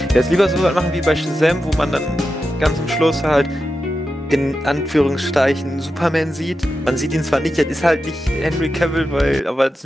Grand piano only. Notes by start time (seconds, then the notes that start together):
0.10 A#3
0.33 C#4
0.56 C#4
0.79 C#4
1.26 F4
1.72 D#4
1.95 F4
2.19 C4
2.42 A#3
2.89 A#3
3.13 C#4
3.36 C#4
3.82 D#4
4.06 C#4
4.29 C#4
4.75 D#4
4.99 F4
5.23 D#4
5.45 F4
5.93 D#4
6.16 F4
6.40 C#4
6.63 C#4
7.10 D#4
7.33 C#4
7.57 C#4
8.03 D#4
8.26 F4
8.50 D#4
8.73 F4
9.20 D#4